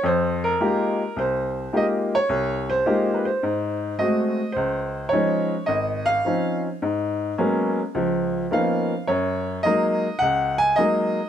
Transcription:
X:1
M:4/4
L:1/16
Q:"Swing" 1/4=106
K:Dblyd
V:1 name="Upright piano"
c2 B6 c4 e2 d2- | d2 c3- c/2 =B/2 c6 e4 | c4 d4 e2 f4 z2 | z12 f4 |
d4 e4 _g2 a2 e4 |]
V:2 name="Upright piano"
F,,4 [A,B,EFG]2 z2 C,,4 [A,B,EFG]2 z2 | C,,4 [A,B,EFG]2 z2 A,,4 [A,=A,C_G]2 z2 | D,,4 [F,A,DE]2 z2 A,,,4 [F,CDE]2 z2 | A,,4 [_G,A,B,_CD]2 z2 [D,,F,]4 [F,B,CDE]2 z2 |
_G,,4 [_G,A,B,E]2 z2 D,,4 [G,A,B,E]2 z2 |]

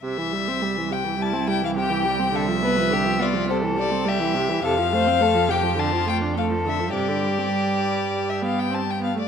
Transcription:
X:1
M:4/4
L:1/16
Q:1/4=104
K:C
V:1 name="Violin"
e6 g2 a2 g f g4 | e6 d2 c2 d2 e4 | f6 g2 a2 g2 f2 e2 | d8- d e f g a g f d |]
V:2 name="Violin"
z8 E4 G4 | A2 B2 G2 F2 A4 G4 | A2 c2 A2 G2 F4 A4 | G12- G2 z2 |]
V:3 name="Viola" clef=bass
C, E, G, C G, E, C, E, G, C G, E, C, E, G, C | D, F, B, F, D, F, B, F, C, E, G, C G, E, C, E, | C, F, A, C A, F, C, F, D, F, A, D A, F, D, F, | C, D, G, C G,6 B,2 C2 B, A, |]
V:4 name="Cello" clef=bass
C,,16- | C,,16 | F,,16 | G,,12- G,,2 z2 |]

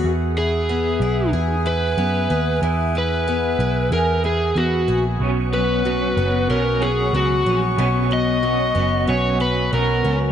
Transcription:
X:1
M:4/4
L:1/16
Q:1/4=93
K:Elyd
V:1 name="Woodwind section"
[Gefg]16- | [Gefg]16 | [B,cfc']16- | [B,cfc']16 |]
V:2 name="Electric slide guitar"
z2 G6 z2 B6 | z2 B6 A2 G2 F3 z | z2 B6 A2 G2 F3 z | z2 d6 c2 B2 A3 z |]
V:3 name="Clean electric guitar"
z16 | z16 | [B,,F,B,C]2 [F,B,C]2 [B,,F,B,C]2 [F,B,C]2 [B,,F,B,C]2 [F,B,C]2 [B,,F,B,C]2 [F,B,C]2 | [B,,F,B,C]2 [F,B,C]2 [B,,F,B,C]2 [F,B,C]2 [B,,F,B,C]2 [F,B,C]2 [B,,F,B,C]2 [F,B,C]2 |]
V:4 name="Twelve-string acoustic guitar"
z2 E2 B,2 E2 G2 E2 B,2 G2 | E,2 E2 B,2 E2 G2 E2 B,2 G2 | z2 B,2 F,2 B,2 C2 B,2 F,2 C2 | B,,2 B,2 F,2 B,2 C2 B,2 F,2 C2 |]
V:5 name="Picked electric bass" clef=bass
E,,6 B,,,2 E,,4 F,,2 D,,2 | E,,6 B,,,2 E,,4 E,,2 A,,,2 | B,,,6 F,,,2 B,,,4 C,,2 A,,,2 | B,,,6 F,,,2 B,,,4 B,,,2 C,,2 |]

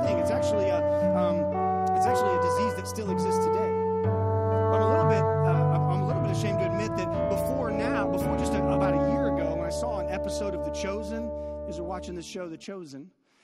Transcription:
X:1
M:4/4
L:1/8
Q:1/4=57
K:D
V:1 name="Harp"
[F,,d] d F, A F,, d F, A | G,, d D, B A,,, c E,, A | [D,,Adf]8 |]
V:2 name="Bassoon"
D3 F B z A2 | A,3 B, E2 D C | C2 D4- D z |]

